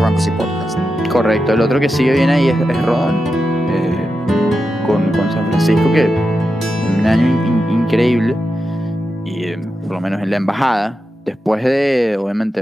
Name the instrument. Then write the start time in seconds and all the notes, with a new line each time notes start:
steel-string acoustic guitar
Already playing: F#2 A4
0.18 A3
0.40 F#4
0.76 F#3
0.98 E4
1.35 C#3
1.56 C#3
1.93 D3
2.14 E3 E4
2.51 B3
2.74 F#4
3.08 B3
3.26 D4
3.33 E4
3.68 B2
3.91 F#3
4.28 G#3 D4
4.51 A2 C#4
4.90 E3
5.14 E4
5.52 E3 G#4
5.77 A4
6.16 A2
6.40 C#4
6.61 E4
6.83 C#4
7.06 A2 E3
7.11 C#4 E4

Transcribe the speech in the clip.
Fantasy Podcast. Correcto. El otro que sigue bien ahí es, es Rodón. eh, con, con San Francisco, que un año in- increíble. Y eh, por lo menos en la embajada. Después de, obviamente,